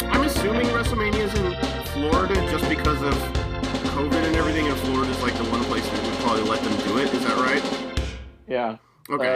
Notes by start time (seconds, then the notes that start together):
Already playing: B1 F3 A#3 C#4 F4 A#4
0.13 C#4 F4 C#5, kick, snare, closed hi-hat
0.35 C2 C3 E3 G3 A#3 C4 D4 E4 G4 A#4 D5, kick, closed hi-hat
0.63 A1, snare, closed hi-hat
0.85 G1 C5, kick, closed hi-hat
1.13 G4 A#4 E5, kick, snare, closed hi-hat
1.35 C2, kick, closed hi-hat
1.63 snare, closed hi-hat
1.84 E1 G4 A#4 D5, closed hi-hat
2.12 G3 A#3 C4 E4 A#4, kick, snare, closed hi-hat
2.35 F1 F3 A3 C4 F4 A4 C5, kick, closed hi-hat
2.62 D2 C4 F4 A4, snare, closed hi-hat
2.85 C2, kick, closed hi-hat
3.12 G4, kick, snare, closed hi-hat
3.35 G1 C4 F4 A4, kick, snare
3.63 snare
3.74 snare
3.84 E1, snare
4.11 C4 F4 C5, snare
4.23 snare
4.30 F1 F2 A3 C4, kick, crash
4.34 A3 C4 F4 C5
4.61 snare
4.69 snare
4.76 snare
4.84 snare
4.93 snare
5.02 snare
5.12 snare
5.19 snare
5.27 snare
5.34 snare
5.43 snare
5.53 snare
5.61 snare
5.69 snare
5.76 snare
5.84 snare
5.94 snare
6.04 snare
6.12 snare
6.19 snare
6.26 snare
6.35 snare
6.45 snare
6.54 snare
6.63 snare
6.71 snare
6.78 snare
6.87 snare
6.96 snare
7.06 snare
7.13 snare
7.21 snare
7.28 snare
7.37 snare
7.46 snare
7.56 snare
7.64 snare
7.72 snare
7.97 kick, crash